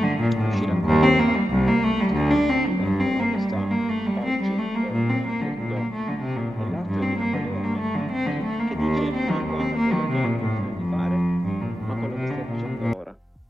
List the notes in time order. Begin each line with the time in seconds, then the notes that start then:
0.03 D3
0.20 A#2
0.37 A2
0.53 G2
0.68 F2
0.84 D#2
1.03 C4
1.19 A#3
1.36 G3
1.50 C2
1.67 A#3
1.83 A3
2.00 G3
2.13 D2
2.31 D4
2.49 C4
2.67 F#3
2.81 G2
3.00 C4
3.20 A#3
3.36 G3
3.53 G2
3.71 A#3
3.89 A3
4.06 G3
4.24 C4
4.43 G3
4.58 A3
4.74 A#3
4.92 A#2
5.09 C4
5.27 A#3
5.42 D3
5.58 A#2
5.76 A#3
5.92 A3
6.08 D3
6.21 C3
6.37 A#2
6.54 A2
6.69 F2
6.85 G2
7.02 C4
7.18 A#3
7.34 D3
7.49 G2
7.63 A#3
7.78 A3
7.95 D3
8.11 C4
8.27 D3
8.44 A3
8.59 A#3
8.77 D#2
8.96 D4
9.13 C4
9.30 D#3
9.44 D#2
9.59 C4
9.76 A#3
9.93 D#3
10.09 C3
10.24 A#2
10.42 A2
10.58 G2
10.77 F2
11.44 G2
11.61 A#2
11.79 A2
11.96 A#2
12.13 C3
12.30 D3
12.47 A#2
12.65 C3
12.80 A#2